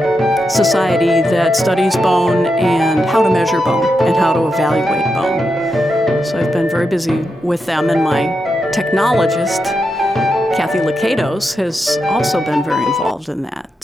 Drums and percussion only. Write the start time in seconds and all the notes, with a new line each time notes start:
0.03 frame drum
0.19 frame drum
0.55 frame drum
0.73 frame drum
0.89 frame drum
1.07 frame drum
1.24 frame drum
1.59 frame drum
1.76 frame drum
1.94 frame drum
2.28 frame drum
2.61 frame drum
2.97 frame drum
3.14 frame drum
3.31 frame drum
3.66 frame drum
3.84 frame drum
4.00 frame drum
4.18 frame drum
4.35 frame drum
4.69 frame drum
5.05 frame drum
5.23 frame drum
5.39 frame drum
5.73 frame drum
5.90 frame drum
6.07 frame drum
6.25 frame drum
6.41 frame drum
6.58 frame drum
6.75 frame drum
6.92 frame drum
7.09 frame drum
7.60 frame drum
7.95 frame drum
8.11 frame drum
8.63 frame drum
8.97 frame drum
9.14 frame drum
9.64 frame drum
9.99 frame drum
10.15 frame drum
10.33 frame drum
10.67 frame drum
10.84 frame drum
11.01 frame drum
11.17 frame drum
11.69 frame drum
12.03 frame drum
12.19 frame drum
12.70 frame drum
13.04 frame drum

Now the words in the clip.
society that studies bone and how to measure bone and how to evaluate bone. So I've been very busy with them, and my technologist, Kathy Lakatos, has also been very involved in that.